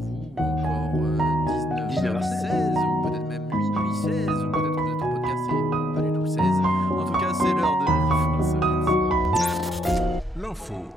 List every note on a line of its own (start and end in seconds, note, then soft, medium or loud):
0.00 0.20 A#1 soft
0.37 0.92 D#2 soft
0.37 0.64 F#5 medium
0.64 1.20 G#5 medium
0.93 1.43 D#3 soft
0.93 1.44 D#4 soft
0.93 1.44 F#4 soft
1.19 1.46 A#5 medium
1.47 1.93 D#3 soft
1.47 1.93 D#4 soft
1.47 1.94 F#4 soft
1.47 1.72 G#5 medium
1.71 1.96 F#5 medium
1.97 2.49 F#2 soft
1.97 2.22 D#5 medium
2.21 2.48 F#5 medium
2.50 3.00 D#3 soft
2.50 3.00 D#4 soft
2.50 3.00 F#4 soft
2.50 2.77 F#5 medium
2.76 3.27 A#5 medium
3.04 3.50 D#3 soft
3.04 3.50 D#4 soft
3.04 3.50 F#4 soft
3.52 4.02 G#2 soft
3.52 3.77 B5 medium
3.76 4.29 C#6 medium
4.03 4.50 D#3 soft
4.03 4.50 D#4 soft
4.03 4.50 B4 soft
4.28 4.53 D#6 medium
4.54 4.98 D#3 soft
4.54 4.98 D#4 soft
4.54 4.98 B4 soft
4.54 4.77 C#6 medium
4.77 5.01 B5 medium
5.02 5.48 B2 soft
5.02 5.25 G#5 medium
5.24 5.48 B5 medium
5.49 5.92 D#3 soft
5.49 5.93 D#4 soft
5.49 5.93 G#4 soft
5.49 5.73 B5 medium
5.72 6.18 D#6 medium
5.97 6.37 D#3 soft
5.97 6.37 D#4 soft
5.97 6.37 G#4 soft
6.39 6.88 F#2 medium
6.39 6.63 A#5 medium
6.64 7.16 C6 medium
6.90 7.37 F#3 soft
6.90 7.37 C#4 soft
6.90 7.37 F#4 soft
7.14 7.40 C#6 medium
7.40 7.84 F#3 soft
7.40 7.84 C#4 soft
7.40 7.85 F#4 medium
7.40 7.64 C6 medium
7.63 7.87 A#5 medium
7.87 8.36 D#2 medium
7.87 8.12 B5 loud
8.11 8.63 C#6 medium
8.39 8.85 F#3 soft
8.39 8.85 D#4 soft
8.39 8.85 F#4 soft
8.62 8.87 D#6 medium
8.87 9.31 F#3 soft
8.87 9.31 D#4 soft
8.87 9.31 F#4 soft
8.87 9.11 C#6 medium
9.11 9.35 B5 medium
9.33 9.84 F2 medium
9.33 9.85 A5 medium
9.85 10.20 F3 soft
9.85 10.20 D#4 soft
9.85 10.20 F#4 soft
9.85 10.20 F5 medium